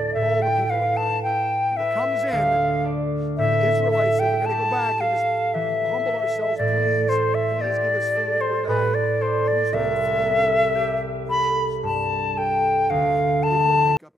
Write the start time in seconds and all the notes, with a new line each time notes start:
Already playing: D2 A2 F4 A4 D5
0.14 A2 E5
0.42 G5
0.70 B4 F5
0.97 A5
1.23 E4 G5
1.77 B4 E5
2.30 D2 F5
2.85 A4 D5
3.37 A2 E5
3.92 A4 E5
4.19 G5
4.46 G4 A5
5.01 A4 F5
5.54 E3 E5
6.06 A4
6.58 A2 D5
7.09 A4 C5
7.34 E5
7.61 G4 D5
8.16 A4
8.41 C5
8.68 A2 B4
8.94 D5
9.21 A4 C5 D5
9.48 D5
9.73 C2 E5
10.24 A4
10.75 G4
11.29 A4 B5
11.83 G2 A5
12.37 A4 G5
12.90 D2 F5
13.43 A4 A5